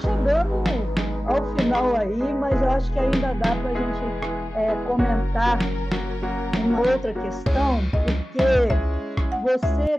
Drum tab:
CC |----------------|----------------|----------------|x---------------|
SD |----o-o---or----|----o-o----r----|----o-o---o-o---|----o-o----r----|
BD |----------------|----------------|----------------|o--o---oo--o----|